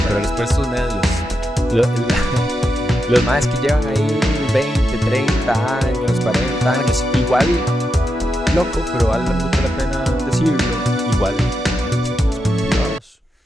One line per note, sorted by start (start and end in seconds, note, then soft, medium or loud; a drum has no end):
0.00 0.21 B3 medium
0.00 0.21 E4 medium
0.00 0.21 G#4 medium
0.00 0.21 B4 medium
0.00 1.53 B4 medium
0.00 1.55 E5 medium
0.00 1.55 G#5 medium
0.00 1.55 E6 medium
0.11 closed hi-hat soft
0.24 0.34 E1 medium
0.24 1.53 B3 medium
0.24 1.53 E4 medium
0.24 1.53 G#4 medium
0.24 1.53 B4 medium
0.24 closed hi-hat medium
0.37 closed hi-hat soft
0.50 0.61 E2 loud
0.50 kick loud
0.50 closed hi-hat medium
0.64 closed hi-hat soft
0.77 0.97 E1 medium
0.77 closed hi-hat soft
0.90 closed hi-hat soft
1.03 1.24 E2 medium
1.03 kick loud
1.03 snare loud
1.03 closed hi-hat medium
1.17 closed hi-hat soft
1.30 1.50 E1 loud
1.30 closed hi-hat medium
1.43 closed hi-hat soft
1.57 1.67 B1 loud
1.57 2.33 B3 medium
1.57 2.33 D4 medium
1.57 2.33 F#4 medium
1.57 3.67 B4 medium
1.57 2.33 B4 loud
1.57 3.67 D5 medium
1.57 3.67 F#5 medium
1.57 3.67 D6 medium
1.57 kick loud
1.57 closed hi-hat medium
1.70 closed hi-hat soft
1.83 2.03 B2 medium
1.83 closed hi-hat medium
1.96 closed hi-hat soft
2.10 2.20 B1 medium
2.10 kick loud
2.10 snare loud
2.10 closed hi-hat medium
2.23 closed hi-hat soft
2.36 2.46 B2 medium
2.36 3.66 B3 medium
2.36 3.66 D4 medium
2.36 3.66 F#4 medium
2.36 3.66 B4 loud
2.36 closed hi-hat medium
2.50 closed hi-hat soft
2.63 2.73 B1 loud
2.63 kick loud
2.63 closed hi-hat medium
2.76 closed hi-hat soft
2.89 3.00 B2 loud
2.89 kick medium
2.89 snare medium
2.89 closed hi-hat soft
3.03 closed hi-hat soft
3.16 3.36 B1 medium
3.16 kick loud
3.16 snare loud
3.16 closed hi-hat medium
3.29 closed hi-hat soft
3.42 3.63 B2 medium
3.42 closed hi-hat medium
3.56 closed hi-hat soft
3.69 3.79 A1 loud
3.69 4.46 A3 medium
3.69 4.46 C#4 medium
3.69 4.46 E4 medium
3.69 5.79 A4 medium
3.69 4.46 A4 loud
3.69 5.79 C#5 medium
3.69 5.79 E5 medium
3.69 5.79 C#6 medium
3.69 kick loud
3.69 closed hi-hat medium
3.82 closed hi-hat soft
3.96 4.16 A2 loud
3.96 closed hi-hat medium
4.09 closed hi-hat soft
4.22 4.32 A1 medium
4.22 kick loud
4.22 snare loud
4.22 closed hi-hat medium
4.35 closed hi-hat soft
4.49 4.59 A2 medium
4.49 5.12 A3 medium
4.49 5.12 C#4 medium
4.49 5.12 E4 medium
4.49 5.12 A4 medium
4.49 closed hi-hat medium
4.62 closed hi-hat soft
4.75 4.85 A1 loud
4.75 kick loud
4.75 closed hi-hat medium
4.89 closed hi-hat soft
5.02 5.22 A2 medium
5.02 closed hi-hat soft
5.15 5.52 A3 medium
5.15 5.52 C#4 medium
5.15 5.52 E4 medium
5.15 5.52 F#4 loud
5.15 closed hi-hat soft
5.28 5.38 A1 medium
5.28 kick loud
5.28 snare loud
5.28 closed hi-hat medium
5.42 closed hi-hat soft
5.55 5.65 A2 medium
5.55 5.78 A3 medium
5.55 5.78 C#4 medium
5.55 5.78 E4 medium
5.55 5.78 B4 medium
5.55 closed hi-hat medium
5.68 closed hi-hat soft
5.81 5.92 B1 loud
5.81 6.58 B3 medium
5.81 6.58 D4 medium
5.81 6.58 F#4 medium
5.81 12.15 B4 medium
5.81 6.58 B4 loud
5.81 7.92 D5 medium
5.81 7.92 F#5 medium
5.81 7.92 D6 medium
5.81 kick loud
5.81 closed hi-hat medium
5.95 closed hi-hat soft
6.08 6.28 B2 medium
6.08 closed hi-hat medium
6.08 high conga medium
6.21 closed hi-hat soft
6.34 6.45 B1 medium
6.34 kick loud
6.34 snare loud
6.34 closed hi-hat medium
6.48 closed hi-hat soft
6.61 6.71 B2 medium
6.61 7.91 B3 loud
6.61 7.91 D4 medium
6.61 7.91 F#4 medium
6.61 7.91 B4 loud
6.61 closed hi-hat medium
6.74 closed hi-hat soft
6.88 6.98 B1 loud
6.88 kick loud
6.88 closed hi-hat medium
7.01 closed hi-hat soft
7.14 7.24 B2 loud
7.14 kick medium
7.14 snare medium
7.14 closed hi-hat soft
7.27 closed hi-hat soft
7.41 7.61 B1 medium
7.41 kick loud
7.41 snare loud
7.41 closed hi-hat medium
7.54 closed hi-hat soft
7.67 7.88 B2 medium
7.67 closed hi-hat medium
7.80 closed hi-hat soft
7.94 8.04 E2 loud
7.94 8.70 B3 medium
7.94 8.70 E4 medium
7.94 8.70 G#4 medium
7.94 8.70 B4 loud
7.94 10.04 E5 medium
7.94 10.04 G#5 medium
7.94 10.04 E6 medium
7.94 kick loud
7.94 closed hi-hat medium
8.07 closed hi-hat soft
8.20 8.41 E1 medium
8.20 closed hi-hat medium
8.34 closed hi-hat soft
8.47 8.57 E2 medium
8.47 kick loud
8.47 snare loud
8.47 closed hi-hat medium
8.60 closed hi-hat soft
8.73 8.84 E1 medium
8.73 10.03 B3 medium
8.73 10.03 E4 medium
8.73 10.03 G#4 medium
8.73 10.03 B4 medium
8.73 closed hi-hat medium
8.87 closed hi-hat soft
9.00 9.10 E2 loud
9.00 kick loud
9.00 closed hi-hat medium
9.13 closed hi-hat soft
9.13 high conga medium
9.26 9.47 E1 medium
9.26 closed hi-hat soft
9.26 high conga medium
9.40 closed hi-hat soft
9.53 9.73 E2 medium
9.53 kick loud
9.53 snare loud
9.53 closed hi-hat medium
9.66 closed hi-hat soft
9.79 10.00 E1 loud
9.79 closed hi-hat medium
9.93 closed hi-hat soft
10.06 10.16 B1 loud
10.06 10.83 B3 loud
10.06 10.83 D4 medium
10.06 10.83 F#4 medium
10.06 10.83 B4 loud
10.06 12.16 D5 medium
10.06 12.16 F#5 medium
10.06 12.16 D6 medium
10.06 kick loud
10.06 closed hi-hat medium
10.19 closed hi-hat soft
10.33 10.53 B2 medium
10.33 closed hi-hat medium
10.33 high conga medium
10.46 closed hi-hat soft
10.59 10.69 B1 medium
10.59 kick loud
10.59 snare loud
10.59 closed hi-hat medium
10.73 closed hi-hat soft
10.86 10.96 B2 medium
10.86 12.15 B3 loud
10.86 12.15 D4 medium
10.86 12.15 F#4 medium
10.86 12.15 B4 loud
10.86 closed hi-hat medium
10.99 closed hi-hat soft
11.12 11.23 B1 loud
11.12 kick loud
11.12 closed hi-hat medium
11.26 closed hi-hat soft
11.39 11.49 B2 loud
11.39 kick medium
11.39 snare medium
11.39 closed hi-hat soft
11.52 closed hi-hat soft
11.65 11.86 B1 medium
11.65 kick loud
11.65 snare loud
11.65 closed hi-hat medium
11.79 closed hi-hat soft
11.92 12.12 B2 medium
11.92 closed hi-hat medium
12.05 closed hi-hat soft
12.19 12.29 A1 loud
12.19 12.95 A3 medium
12.19 12.95 C#4 medium
12.19 12.95 E4 medium
12.19 12.98 A4 medium
12.19 12.95 A4 loud
12.19 12.98 C#5 medium
12.19 12.98 E5 medium
12.19 12.98 C#6 medium
12.19 kick loud
12.19 closed hi-hat loud
12.32 closed hi-hat soft
12.45 12.65 A2 loud
12.45 closed hi-hat medium
12.45 high conga medium
12.58 closed hi-hat soft
12.72 12.82 A1 medium
12.72 kick loud
12.72 snare loud
12.72 closed hi-hat medium
12.85 closed hi-hat soft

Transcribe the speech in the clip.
país. Pero los puestos medios, lo- la- los más que llevan ahí 20, 30 años, 40 años, igual, loco, pero vale mucho la pena decirlo, igual en los entes privados.